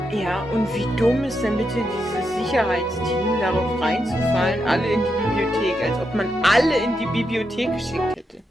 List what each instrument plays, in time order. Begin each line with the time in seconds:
Already playing: double bass section C#2, cello section C#3, viola section F#3 E4, violin section F#4 E5
0.17 double bass section C#2, cello section C#3, viola section F#3 E4, violin section A#4 F#5
0.46 viola section F#3 E4, violin section E5
0.74 double bass section B1, cello section B2, viola section F#3 D#4, violin section B4 D#5
1.02 viola section F#3 D#4, violin section D#5
1.30 double bass section B1, cello section B2, viola section F#3 D#4, violin section C#5 F#5
1.58 viola section F#3 D#4, violin section B4
1.85 double bass section D#2, cello section D#2, viola section F#3 F#4, violin section G#4
2.13 viola section F#3 F#4, violin section F#4
2.42 double bass section D#2, cello section D#2, viola section F#3 F#4, violin section B4 G#5
2.70 viola section F#3 F#4, violin section F#5
2.98 double bass section D#2, cello section D#2, viola section B3 F#4, violin section B4 F#5
3.26 viola section A3 D#4, violin section A5
3.54 double bass section D#2, cello section D#2, viola section B3 F#4, violin section F#5
3.83 viola section A3 D#4, violin section F#5
4.11 double bass section E1, cello section E2, viola section B3 E4, violin section E5 G#5
4.40 viola section G#3 G#4, violin section C#5
4.68 double bass section E1, cello section E2, viola section B3 E4, violin section B4 F#5
4.96 viola section G#3 G#4, violin section G#5
5.24 double bass section A1, cello section A2, viola section E3 C#4, violin section A4 A5
5.55 viola section A3 E4, violin section C#5
5.84 double bass section B1, cello section B2, viola section B3 D#4, violin section B4 F#5
6.14 viola section A3 F#4, violin section F#4
6.43 double bass section E1, cello section E2, viola section E3 B3, violin section E4 G#5
6.75 viola section G#3 E4
7.04 double bass section E1, cello section E2, viola section E3 B3, violin section C#6
7.34 viola section G#3 E4, violin section B5
7.65 double bass section E1, viola section B3, cello section E4, violin section G#5
7.94 viola section D#4, cello section F#4